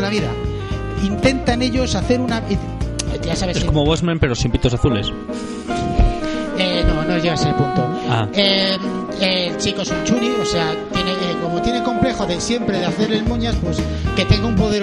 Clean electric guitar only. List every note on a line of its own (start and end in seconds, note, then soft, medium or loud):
0.00 0.54 D3 medium
0.00 0.54 A#3 medium
4.24 4.37 D3 medium
4.24 4.37 A#3 medium
4.37 4.49 C4 medium
4.50 4.63 F3 medium
4.50 4.63 D4 medium
4.63 4.76 G#3 medium
4.63 4.76 F4 medium
4.77 5.02 C4 medium
4.77 5.02 G#4 medium
8.42 8.55 D#3 medium
8.42 8.54 B3 medium
8.55 8.68 F#3 medium
8.55 8.68 D#4 medium
8.68 9.06 A#3 medium
8.68 9.06 F#4 medium
12.22 12.35 D4 medium
12.22 12.34 A#4 medium
12.35 12.47 A#3 medium
12.35 12.47 G4 medium
12.48 12.60 G#3 medium
12.48 12.60 F4 medium
12.61 12.73 F3 medium
12.61 12.73 D4 medium
12.75 12.87 C4 medium
12.87 13.25 D3 medium
12.87 13.25 A#3 medium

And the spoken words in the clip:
la vida. Intentan ellos hacer una ya sabes Es como Watchmen, pero sin pitos azules. Eh, no, no llega a ese punto. Ah. Eh, el chico es un chuni, o sea, tiene eh, como tiene complejo de siempre de hacer el moñas, pues que tenga un poder